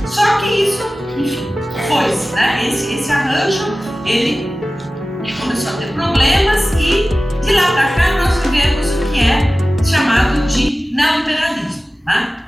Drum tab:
HH |----------------|----------------|----------------|----------------|
CP |----------------|----------------|----------------|----------------|
SD |----------------|----------------|----------------|----------------|
BD |----------------|----------------|----------------|----------------|

HH |x-x-x-x-x-x-x-x-|x-o-x-xxx-x-x---|x-x-x-x-x-x-x-x-|
CP |--------x-------|--------x-------|--------x-------|
SD |--------o-----r-|--------o-----r-|--------o-----r-|
BD |o-o---o---o-----|---o--o---o-----|o-o---o---o-----|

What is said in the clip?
Só que isso, enfim, foi-se, né? Esse, esse arranjo, ele começou a ter problemas e de lá para cá nós vivemos o que é chamado de neoliberalismo, né?